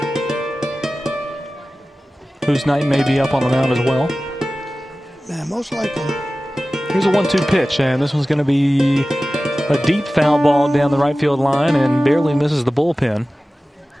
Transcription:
0.00 1.15 A#4 medium
0.00 0.15 C5 medium
0.15 1.21 C5 medium
0.29 0.62 D5 medium
0.62 0.89 D5 medium
0.83 1.12 D#5 medium
1.06 2.04 D5 medium
2.42 2.61 D5 medium
2.55 2.87 D#5 medium
2.81 2.99 D5 medium
2.93 3.06 D#5 medium
2.99 3.85 F#5 medium
3.06 3.30 D#5 medium
3.24 4.23 D5 medium
3.41 3.49 C5 medium
3.49 3.75 A#4 medium
3.49 3.63 C5 soft
3.63 3.86 C5 medium
3.76 4.09 A#4 medium
3.87 4.92 C5 medium
4.09 4.47 A#4 medium
4.41 5.58 A4 medium
5.72 6.70 D5 medium
5.84 6.57 C5 medium
5.96 6.15 A#4 medium
6.09 6.79 A4 medium
6.57 7.13 C5 medium
6.73 6.96 A#4 medium
6.90 7.08 A4 medium
7.02 8.15 A#4 medium
7.14 8.19 C5 medium
7.25 7.48 D5 medium
7.42 7.57 D#5 medium
7.51 8.49 D5 medium
8.79 9.10 C5 medium
8.96 9.22 A#4 medium
9.10 10.16 C5 medium
9.22 10.35 A#4 medium
9.34 9.45 D5 medium
9.45 9.64 D5 medium
9.58 9.80 D#5 medium
9.74 9.84 D5 medium
9.84 10.82 D5 medium
10.22 11.68 D4 medium
11.53 12.41 D5 medium
11.68 12.41 D4 medium

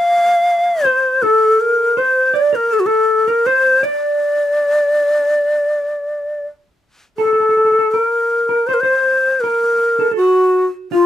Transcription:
0.00 0.85 F5 medium
0.00 0.86 F5 loud
0.84 1.24 C5 medium
0.84 1.23 C5 medium
1.22 1.62 A4 medium
1.22 1.99 A4 medium
1.60 2.00 A#4 medium
1.97 2.33 C5 medium
1.97 2.37 C5 medium
2.34 2.53 D5 medium
2.34 2.57 D5 medium
2.53 2.71 A#4 medium
2.53 2.75 A#4 medium
2.71 2.85 A4 medium
2.71 2.81 A4 medium
2.80 2.88 F#4 medium
2.86 3.27 A4 medium
2.86 3.30 A4 medium
3.28 3.45 A#4 medium
3.28 3.48 A#4 medium
3.46 3.86 C5 medium
3.46 3.83 C5 medium
3.83 6.40 D5 medium
3.83 6.45 D5 medium
7.18 7.91 A4 medium
7.18 7.24 A4 medium
7.25 7.32 A4 soft
7.33 7.39 A4 soft
7.40 7.48 A4 soft
7.49 7.56 A4 soft
7.57 7.64 A4 soft
7.65 7.71 A4 soft
7.72 7.78 A4 soft
7.79 7.87 A4 soft
7.91 8.02 A4 medium
7.91 8.48 A#4 medium
8.02 8.68 A#4 medium
8.49 8.68 A#4 medium
8.67 8.75 C5 medium
8.67 8.82 C5 medium
8.74 8.82 A#4 medium
8.80 9.42 C5 medium
8.80 9.43 C5 medium
9.41 10.15 A#4 medium
9.41 10.01 A#4 medium
10.00 10.10 A4 medium
10.11 10.19 A4 medium
10.16 10.67 F#4 medium
10.16 10.91 F#4 medium
10.92 11.05 F4 medium

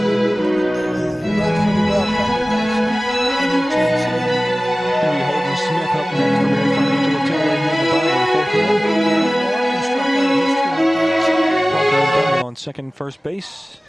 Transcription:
0.00 0.34 B1 soft
0.00 0.33 B2 soft
0.00 0.31 G#3 soft
0.00 0.30 E4 soft
0.00 0.79 B4 soft
0.00 0.80 B4 soft
0.34 1.01 B1 soft
0.34 1.00 B2 soft
0.34 1.02 F#3 soft
0.34 1.02 D#4 soft
1.22 1.92 E2 soft
1.22 2.02 G#3 medium
1.22 6.09 B4 soft
1.22 1.42 E5 soft
1.22 3.65 G#5 soft
1.44 1.65 G#5 soft
1.65 1.86 B5 soft
1.87 2.07 E6 soft
2.05 2.26 A3 medium
2.05 2.27 B5 soft
2.27 2.48 B3 soft
2.27 2.49 G#5 soft
2.47 2.88 A3 medium
2.47 2.70 E5 soft
2.71 2.90 G#5 soft
2.88 3.29 B3 soft
2.88 3.11 B5 soft
3.10 3.30 E6 soft
3.28 3.69 C#4 medium
3.28 3.51 B5 soft
3.52 3.71 G#5 soft
3.68 4.34 B1 soft
3.68 4.07 D#4 medium
3.68 3.88 D#5 soft
3.68 6.08 A5 soft
3.89 4.09 F#5 soft
4.07 4.46 B3 medium
4.07 4.28 A5 soft
4.28 4.47 B5 soft
4.46 6.12 F#3 medium
4.46 4.67 A5 soft
4.67 4.86 F#5 soft
4.87 5.06 D#5 soft
5.08 5.27 F#5 soft
5.26 5.46 A5 soft
5.47 5.68 B5 soft
5.69 5.91 A5 soft
5.94 6.14 F#5 soft
6.12 6.80 E1 soft
6.12 7.29 C#4 medium
6.12 10.71 B4 soft
6.12 6.33 E5 soft
6.12 10.71 G#5 medium
6.34 6.54 G#5 soft
6.54 6.73 B5 soft
6.74 6.93 E6 soft
6.93 7.12 B5 soft
7.13 7.32 G#5 soft
7.31 7.71 D#4 medium
7.31 7.51 E5 soft
7.50 7.70 G#5 soft
7.70 8.10 E4 medium
7.70 7.90 B5 soft
7.90 8.09 E6 soft
8.09 8.48 F#4 medium
8.09 8.29 B5 soft
8.30 8.48 G#5 soft
8.47 9.11 G#1 soft
8.47 8.84 G#4 medium
8.47 8.66 E5 soft
8.68 8.86 G#5 soft
8.84 9.23 E4 medium
8.84 9.05 B5 soft
9.05 9.24 E6 soft
9.22 9.98 B3 medium
9.22 9.43 B5 soft
9.43 9.62 G#5 soft
9.62 9.80 E5 soft
9.82 10.00 G#5 soft
9.98 10.75 C#4 medium
9.98 10.18 B5 soft
10.18 10.37 E6 soft
10.36 10.56 B5 soft
10.55 10.74 G#5 soft
10.74 12.42 A1 soft
10.74 11.50 E4 medium
10.74 12.42 C#5 soft
10.74 12.42 F#5 medium
11.52 11.71 F#4 medium
11.72 11.91 G#4 medium
11.91 12.11 A4 medium
12.13 12.32 G#4 medium
12.31 12.42 F#4 medium

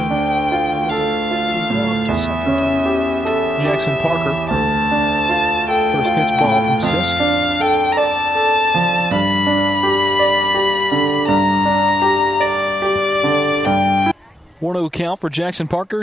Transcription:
0.00 2.04 D2 soft
0.00 0.91 G5 medium
0.10 0.76 D4 soft
0.52 1.16 F4 soft
0.90 1.55 A4 soft
0.90 2.09 F5 medium
1.31 1.93 F4 soft
1.70 2.08 A2 soft
2.08 4.46 E2 soft
2.08 3.23 E5 medium
2.46 3.08 C#4 soft
2.86 3.49 G4 soft
3.23 3.90 A4 soft
3.23 4.47 E5 medium
3.65 4.34 G4 soft
4.07 4.50 E3 soft
4.50 6.80 D2 soft
4.50 5.67 A5 medium
4.91 5.54 D4 soft
5.29 5.91 F4 soft
5.68 6.29 A4 soft
5.68 6.82 G5 medium
6.05 6.68 F4 soft
6.43 6.83 A2 soft
6.82 9.06 F2 soft
6.82 7.62 F5 medium
7.20 7.82 D4 soft
7.60 8.21 A4 soft
7.60 7.94 G5 medium
7.92 8.00 A#5 soft
7.97 8.58 D5 soft
7.97 9.12 A5 medium
8.35 8.96 A4 soft
8.74 9.11 F3 soft
9.11 11.24 G2 soft
9.11 11.27 B5 medium
9.47 10.05 D4 soft
9.83 10.41 G4 soft
10.19 10.77 D5 soft
10.54 11.13 G4 soft
10.91 11.28 D3 soft
11.28 13.61 G2 soft
11.28 12.42 A#5 medium
11.65 12.25 D4 soft
12.02 12.64 G4 soft
12.40 13.06 D5 soft
12.40 13.67 D5 medium
12.82 13.49 G4 soft
13.23 13.66 D3 soft
13.65 14.12 G2 soft
13.65 14.12 G5 medium
14.06 14.12 E4 soft

